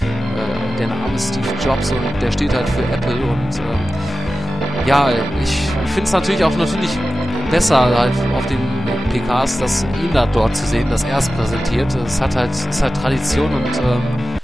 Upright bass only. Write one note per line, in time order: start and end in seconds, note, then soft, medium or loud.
0.01 0.36 A2 medium
0.54 0.89 A#2 medium
1.07 1.43 A2 medium
1.61 1.96 G1 loud
2.14 2.49 G1 medium
2.67 3.02 B1 loud
3.20 3.43 C2 medium
3.55 3.67 E2 medium
3.73 4.09 F2 loud
4.26 4.61 E2 medium
4.80 5.15 F2 medium
5.33 5.86 C#2 medium
5.86 6.21 D2 loud
6.39 6.74 D2 medium
6.92 7.28 F#2 medium
7.45 7.69 G2 medium
7.81 7.92 B1 medium
7.99 8.34 C2 loud
8.52 8.87 A2 medium
9.06 9.40 A#2 medium
9.58 9.93 F#1 medium
10.12 10.46 G1 loud
10.64 10.99 G1 medium
11.17 11.52 B1 medium
11.71 11.94 C2 medium
12.07 12.18 E2 medium
12.24 12.59 F2 loud
12.78 13.13 C#2 medium
13.30 13.65 D2 medium
13.83 14.18 B2 loud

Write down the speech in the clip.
äh, der Name ist Steve Jobs und der steht halt für Apple und ähm, ja, ich finde es natürlich auch natürlich besser halt auf den äh, PKs, dass ihn da dort zu sehen, dass er es präsentiert. Es hat halt ist halt Tradition und ähm,